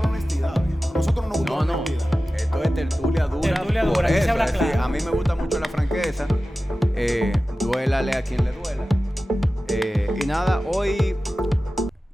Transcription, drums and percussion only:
0.04 kick
0.30 open hi-hat
0.56 kick
0.82 open hi-hat
1.08 kick
1.34 open hi-hat
1.47 finger snap
1.60 kick
1.86 finger snap, open hi-hat
2.00 open hi-hat
2.12 kick
2.39 open hi-hat
2.65 kick
2.91 open hi-hat
3.17 kick
3.43 open hi-hat
3.56 finger snap
3.69 kick
3.95 finger snap, open hi-hat
4.08 open hi-hat
4.21 kick
4.47 open hi-hat
4.73 kick
4.99 open hi-hat
5.25 kick
5.52 open hi-hat
5.65 finger snap
5.78 kick
6.04 finger snap, open hi-hat
6.17 open hi-hat
6.30 kick
6.56 open hi-hat
6.82 kick
7.08 open hi-hat
7.34 kick
7.60 open hi-hat
7.73 finger snap
7.86 kick
8.12 finger snap, open hi-hat
8.26 open hi-hat
8.38 kick
8.65 open hi-hat
8.91 kick
9.17 open hi-hat
9.43 kick
9.69 open hi-hat
9.82 finger snap
9.95 kick
10.21 finger snap, open hi-hat
10.34 open hi-hat
10.47 kick
10.73 open hi-hat
10.99 kick
11.25 open hi-hat
11.52 kick
11.78 open hi-hat

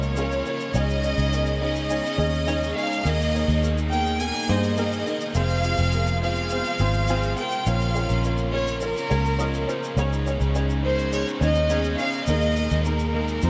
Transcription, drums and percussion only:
0.03 shaker
0.16 shaker
0.32 shaker
0.46 shaker
0.60 shaker
0.74 shaker
0.90 shaker
1.03 shaker
1.18 shaker
1.33 shaker
1.46 shaker
1.75 shaker
1.90 shaker
2.05 shaker
2.20 shaker
2.34 shaker
2.48 shaker
2.63 shaker
2.78 shaker
2.92 shaker
3.06 shaker
3.21 shaker
3.35 shaker
3.50 shaker
3.64 shaker
3.78 shaker
3.93 shaker
4.06 shaker
4.20 shaker
4.35 shaker
4.49 shaker
4.63 shaker
4.77 shaker
4.92 shaker
5.06 shaker
5.21 shaker
5.35 shaker
5.49 shaker
5.64 shaker
5.77 shaker
5.92 shaker
6.06 shaker
6.36 shaker
6.50 shaker
6.65 shaker
6.79 shaker
6.93 shaker
7.07 shaker
7.23 shaker
7.37 shaker
7.52 shaker
7.66 shaker
7.81 shaker
7.95 shaker
8.09 shaker
8.24 shaker
8.38 shaker
8.67 shaker
8.81 shaker
8.97 shaker
9.11 shaker
9.25 shaker
9.39 shaker
9.54 shaker
9.69 shaker
9.84 shaker
9.97 shaker
10.13 shaker
10.27 shaker
10.41 shaker
10.55 shaker
10.70 shaker
10.99 shaker
11.13 shaker
11.28 shaker
11.42 shaker
11.55 shaker
11.70 shaker
11.84 shaker
11.98 shaker
12.12 shaker
12.27 shaker
12.41 shaker
12.56 shaker
12.70 shaker
12.85 shaker
12.99 shaker
13.28 shaker
13.42 shaker

